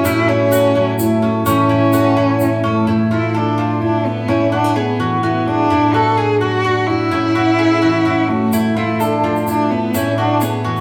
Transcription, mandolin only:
0.05 C#4
0.29 E4
0.52 F#4
0.75 E4
1.22 C#4
1.46 C#4
1.69 E4
1.93 F#4
2.17 E4
2.64 C#4
2.87 E4
3.11 F4
3.34 A4
3.58 F4
4.28 E4
4.52 F#4
4.76 G#4
5.00 F#4
5.23 F#4
5.70 E4
5.94 F#4
6.18 G#4
6.41 F#4
6.64 F#4
7.11 E4
7.35 F#4
7.59 G#4
7.82 F#4
8.05 F#4
8.53 E4
8.76 F4
9.00 A4
9.24 F4
9.94 E4
10.18 F#4
10.41 G#4
10.64 F#4

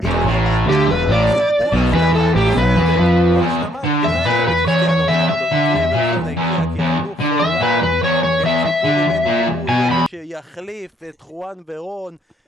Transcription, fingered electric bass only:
0.02 E1
0.24 A1
0.66 D2
0.88 E1
1.07 A1
1.72 B1
1.92 E2
2.34 A1
2.56 B1
2.77 E2
2.98 F2

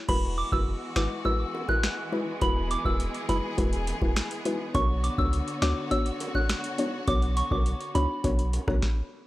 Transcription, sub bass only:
0.09 E1
0.52 F#1
0.96 G#1
2.42 E1
2.85 E1
3.29 F#1
3.58 E1
4.02 E1
4.75 B1
5.18 C#2
5.62 D2
7.08 B1
7.51 B1
7.95 C#2
8.24 B1
8.68 B1

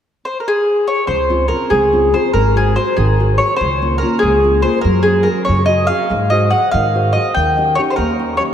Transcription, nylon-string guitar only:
1.08 C#3
1.29 C4 C#4 F4
1.49 C4 C#4 F4
1.71 G#3
1.92 C4 C#4 F4
2.13 C4 C#4 F4
2.34 G#3
2.56 F#4 G#4 C5
2.76 F#4 G#4 C5
2.97 D#3
3.20 F#4 G#4 C5
3.39 F#4 G#4 C5
3.61 C#3
3.82 A#3 C#4 F4
4.01 A#3 C#4 F4
4.22 G#3
4.44 A#3 C#4 F4
4.64 A#3 C#4 F4
4.85 F#3
5.05 C#4 F#4 G#4
5.26 C#4 F#4 G#4
5.48 C#3
5.68 C#4 F#4 G#4
5.89 C#4 F#4 G#4
6.10 G#3
6.31 F#4 G#4 C5
6.52 F#4 G#4 C5
6.74 D#3
6.95 F#4 G#4 C5
7.15 F#4 G#4 C5
7.36 D#3
7.57 C#4 D#4 G4
7.78 C#4 D#4 G4
7.98 A#3
8.19 C#4 D#4 G4
8.39 C#4 D#4 G4

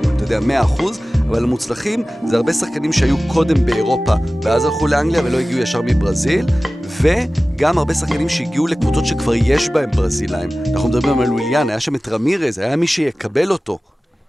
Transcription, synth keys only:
Already playing: D4 D#4 C5
0.00 A#3 D4 D#4
0.05 C5
0.39 A#3 D4 D#4 F4
1.87 D#5
2.08 F5
2.22 A#3 D4 D#4 F4 G5
2.44 A5
2.60 A#5
2.96 F3 D4 E4 C5
3.33 F3 D4 C5 E5
5.15 F3 D4 C5 E5
5.89 F3 D4 E4 D5
6.24 F3 D4 E4 C5
7.73 A5
7.96 G5
8.07 E3 F3 D4 C5 F5
8.80 A#3 D4 D#4 C5
9.19 A#3 D4 D#4 C5
11.02 A#3 D4 D#4 C5

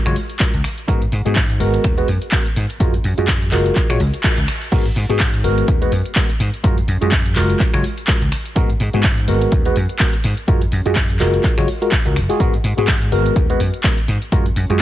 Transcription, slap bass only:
0.06 F#1
0.54 C#2
0.88 G#2
1.12 G#2
1.26 G#2
1.60 G#1
1.84 D#2
2.08 F#2
2.56 G#2
2.80 F#2
3.04 F#2
3.18 F#2
3.52 F#1
3.90 A#2
4.00 C#2
4.38 C#2
4.72 G#2
4.96 G#2
5.10 G#2
5.44 G#1
5.68 D#2
5.92 F#2
6.40 G#2
6.64 F#2
6.88 F#2
7.02 F#2
7.36 F#1
7.74 F#1
8.22 C#2
8.56 G#2
8.80 G#2
8.94 G#2
9.28 G#1
9.52 D#2
9.76 F#2
10.24 G#2
10.48 F#2
10.72 F#2
10.86 F#2
11.20 F#1
11.58 F#1
12.06 C#2
12.16 F#1
12.40 G#2
12.64 G#2
12.78 G#2
13.12 G#1
13.36 D#2
13.60 F#2
14.08 G#2
14.32 F#2
14.56 F#2
14.70 F#2

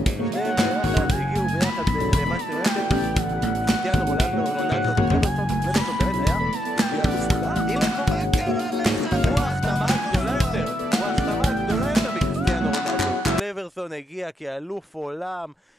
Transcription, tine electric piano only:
Already playing: A#3 D#4 F#4 G#4 C#5
0.19 A#3 D#4 F#4 G#4 C#5
0.45 A#3 D#4 F#4 G#4 C#5
0.58 A#3 D#4 F#4 G#4 C#5
0.83 A#3 D#4 F#4 G#4 C#5
0.96 A#3 D#4 F#4 G#4 C#5
2.00 B3 E4 F#4 G#4 C#5
2.77 B3 E4 F#4 A4 D5
2.90 B3 E4 G4 A4 D5
3.94 A#3 D#4 F#4 G#4 C#5
4.33 A#3 D#4 F#4 G#4 C#5
4.58 A#3 D#4 F#4 G#4 C#5
4.71 A#3 D#4 F#4 G#4 C#5
4.97 A#3 D#4 F#4 G#4 C#5
5.10 A#3 D#4 G#4 C#5
6.13 B3 E4 F#4 G#4 C#5
6.91 B3 E4 F#4 A4 D5
7.04 B3 E4 G4 A4 D5
8.08 A#3 D#4 F#4 G#4 C#5
8.46 A#3 D#4 F#4 G#4 C#5
8.72 A#3 D#4 F#4 G#4 C#5
8.85 A#3 D#4 F#4 G#4 C#5
9.11 A#3 D#4 F#4 G#4 C#5
9.24 A#3 D#4 F#4 G#4 C#5
10.27 B3 E4 F#4 G#4 C#5
11.05 B3 E4 F#4 A4 D5
11.18 B3 E4 G4 A4 D5
12.21 B3 E4 F#4 G#4 C#5
12.60 B3 E4 F#4 G#4 C#5
12.86 B3 E4 F#4 G#4 C#5
12.99 B3 E4 F#4 G#4 C#5
13.25 B3 E4 F#4 G#4 C#5

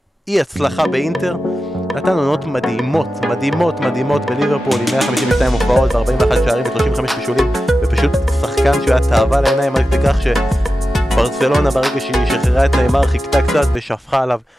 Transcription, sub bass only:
5.31 F#1
5.76 F#1
6.20 G#1
7.39 A1
7.68 C#2
8.14 D2
8.58 C#2
8.87 C#2
9.33 A1
9.76 C#2
10.06 F#1
10.52 F#1
10.95 G#1
12.14 A1
12.44 C#2
12.89 D2
13.33 C#2
13.62 C#2

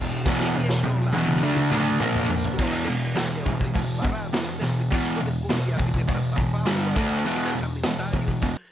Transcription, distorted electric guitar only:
Already playing: E2 B2
0.26 E2 B2 E3
0.56 E2 B2
0.85 E2 B2
1.14 E2 B2 E3
1.43 D3 A3 D4
1.70 D3 A3 D4
2.01 A#2 F3 A#3
2.30 A#2 F3
2.58 E2 B2 E3
2.88 E2 B2
3.16 E2 B2
3.46 E2 B2
3.74 E2 B2
4.03 E2 B2
4.33 E2 B2
4.62 E2 B2
4.91 E2 B2 E3
5.21 E2 B2
5.49 E2 B2
5.78 E2 B2
6.08 E2 B2
6.36 E2 B2
6.65 G2 D3 G3
6.94 D3 A3 D4
7.25 E2 B2 E3
7.55 E2 B2
7.85 E2 B2
8.13 E2 B2
8.42 E2 B2

